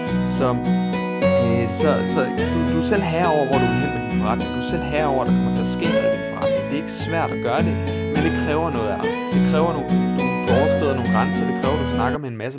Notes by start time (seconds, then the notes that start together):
Already playing: B4
0.06 B1 B2 F#3 B3 D#4 F#4
0.35 B3 D#4 F#4
0.64 F#3 B3 D#4 F#4
0.93 B4
1.22 F#1 F#2 C#3 F#3 A#3 C#4 F#4 C#5
1.50 F#3 A#3 C#4 F#4
1.79 F#3 A#3 C#4 F#4 A#4
2.08 F#3 A#3 C#4 F#4
2.37 E1 E2 B2 E3 B3 E4 G#4 B4
2.65 E3 B3 E4 G#4
2.94 E3 B3 E4 G#4
3.24 G#4
3.52 B1 B2 F#3 B3 D#4 F#4
3.80 B3 D#4 F#4
4.09 D#2 F#3 B3 D#4 F#4
4.39 B3 D#4 F#4 B4
4.69 C#2
4.97 B3 D#4 F#4
5.25 B1 F#3 B3 D#4 F#4
5.56 B4
5.83 A1 A2 E3 A3 C#4 A4 C#5
6.13 A3 C#4 A4
6.41 A1 E3 A3 C#4 A4 B4
6.70 A3 C#4 A4
7.00 G#1 A4
7.28 A3 C#4 A4
7.57 F#1 E3 A3 C#4 A4
7.87 A4
8.14 E1 E2 B2 E3 G#3 B3 G#4
8.43 E3 G#3 B3 G#4
8.72 E3 G#3 B3 G#4
9.02 E3 G#3 B3 G#4 B4
9.31 B1 B2 F#3 B3 D#4 F#4
9.60 B3 D#4 F#4
9.85 F#3 A4
9.89 B3 D#4 F#4
10.18 B4
10.46 F#1 F#2 C#3 F#3 A#3 C#4 F#4 C#5
10.75 F#3 A#3 C#4 F#4
10.98 G#4
11.05 F#3 A#3 C#4 F#4 A#4
11.33 F#3 A#3 C#4 F#4
11.62 E1 E2 B2 E3 G#3 B3 G#4 B4
11.91 E3 G#3 B3 G#4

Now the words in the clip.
Så, øh, så, så du, du er selv herover, over, hvor du vil hen med din forretning. Du er selv herover, over, at der kommer til at ske noget i din forretning. Det er ikke svært at gøre det, men det kræver noget af dig. Det kræver, nogle, du, du overskrider nogle grænser, det kræver, du snakker med en masse